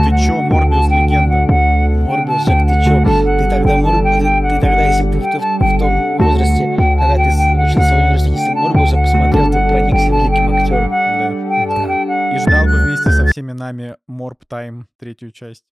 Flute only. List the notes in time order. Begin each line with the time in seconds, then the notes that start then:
Already playing: A5
0.12 F#5
0.51 G5
0.71 A5
0.90 G5
1.10 G5
1.29 F#5
1.49 F#5
2.08 G5
2.28 A5
2.47 G5
2.67 F#5
3.06 A5
3.25 F#5
3.65 G5
3.84 A5
4.04 G5
4.24 G5
4.43 F#5
4.63 F#5
5.21 G5
5.41 A5
5.61 G5
5.80 F#5
6.20 A5
6.39 F#5
6.78 G5
6.98 A5
7.18 G5
7.37 G5
7.57 F#5
7.76 F#5
8.35 G5
8.55 A5
8.75 G5
8.94 F#5
9.33 A5
9.53 F#5
9.92 G5
10.11 A5
10.31 G5
10.51 G5
10.70 F#5
10.90 F#5
11.49 G5
11.68 A5
11.88 G5
12.08 F#5
12.47 A6
12.67 F#6
13.06 G6
13.25 A6